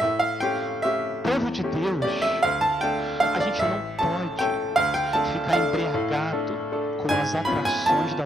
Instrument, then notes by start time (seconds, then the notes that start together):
upright piano
0.00 A2 E5
0.19 F5
0.40 A3 C#4 G4 G5
0.82 A3 C#4 G4 E5
1.24 E2
1.63 A3 C#4 G4
2.02 A3 C#4 G4 D5
2.22 E5
2.43 D2 F5
2.61 A5
2.81 A3 D4 A4 G5
3.20 A3 D4 A4 F5
3.40 D5
3.59 A1 E5
3.99 A3 C#4 A4 A5
4.39 A3 C#4 A4 G5
4.76 D2 F5
4.94 G5
5.13 A3 D4 A4 A5
5.53 A3 D4 A4 F5
5.94 A2
6.32 A3 D4 A4
6.72 A3 D4 A4
7.09 G#2 G#5
7.45 B3 C#4 F4 B5
7.65 G#5
7.86 B3 C#4 F4 A5